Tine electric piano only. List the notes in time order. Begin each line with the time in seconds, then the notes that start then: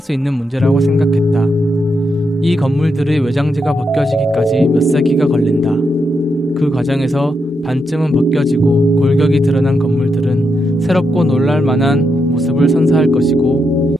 0.59 A2 E3 C#4
0.65 G#4
3.62 F#5
3.87 E5
4.12 C#5
4.37 A4
4.59 E3 B3 C#4 D4
4.64 F#4 G#4
8.11 E3 B3 C#4 D4 F#4 G#4
8.59 A2 E3 C#4
8.65 G#4
12.60 E3 B3 C#4 D4
12.64 F#4 G#4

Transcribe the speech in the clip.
수 있는 문제라고 생각했다. 이 건물들의 외장재가 벗겨지기까지 몇 세기가 걸린다. 그 과정에서 반쯤은 벗겨지고 골격이 드러난 건물들은 새롭고 놀랄 만한 모습을 선사할 것이고